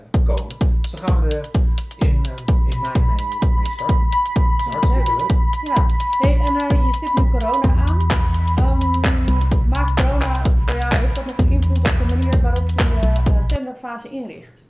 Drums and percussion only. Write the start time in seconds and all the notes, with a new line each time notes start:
0.14 kick, closed hi-hat
0.37 closed hi-hat
0.51 closed hi-hat
0.61 kick, closed hi-hat
0.84 closed hi-hat
0.97 closed hi-hat
1.08 kick, closed hi-hat
1.31 closed hi-hat
1.44 closed hi-hat
1.55 kick, closed hi-hat
1.78 closed hi-hat
1.91 closed hi-hat
2.01 kick, closed hi-hat
2.25 closed hi-hat
2.38 closed hi-hat
2.48 kick, closed hi-hat
2.72 closed hi-hat
2.85 closed hi-hat
2.95 kick, closed hi-hat
3.19 closed hi-hat
3.32 closed hi-hat
3.42 kick, closed hi-hat
3.66 closed hi-hat
3.79 closed hi-hat
3.89 kick, closed hi-hat
4.13 closed hi-hat
4.26 closed hi-hat
4.36 kick, closed hi-hat
4.59 closed hi-hat
4.72 closed hi-hat
4.83 kick, closed hi-hat
5.06 closed hi-hat
5.19 closed hi-hat
5.30 kick, closed hi-hat
5.53 closed hi-hat
5.66 closed hi-hat
5.77 kick, closed hi-hat
5.90 closed hi-hat
6.00 closed hi-hat
6.13 closed hi-hat
6.23 kick, closed hi-hat
6.47 closed hi-hat
6.60 closed hi-hat
6.70 kick, closed hi-hat
6.94 closed hi-hat
7.07 closed hi-hat
7.17 kick, closed hi-hat
7.41 closed hi-hat
7.54 closed hi-hat
7.64 kick, closed hi-hat
7.87 closed hi-hat
8.01 closed hi-hat
8.11 kick, clap, closed hi-hat
8.34 closed hi-hat
8.47 closed hi-hat
8.58 kick, closed hi-hat
8.81 closed hi-hat
8.94 closed hi-hat
9.05 kick, clap, closed hi-hat
9.28 closed hi-hat
9.41 closed hi-hat
9.52 kick, closed hi-hat
9.75 closed hi-hat
9.88 closed hi-hat
9.98 kick, clap, closed hi-hat
10.22 clap, closed hi-hat
10.35 closed hi-hat
10.45 kick, closed hi-hat
10.69 clap, closed hi-hat
10.82 closed hi-hat
10.92 kick, clap, closed hi-hat
11.16 closed hi-hat
11.29 closed hi-hat
11.39 kick, closed hi-hat
11.62 closed hi-hat
11.76 closed hi-hat
11.86 kick, clap, closed hi-hat
12.09 closed hi-hat
12.22 closed hi-hat
12.33 kick, closed hi-hat
12.56 closed hi-hat
12.69 closed hi-hat
12.79 kick, clap, closed hi-hat
13.03 closed hi-hat
13.16 closed hi-hat
13.26 kick, closed hi-hat
13.50 closed hi-hat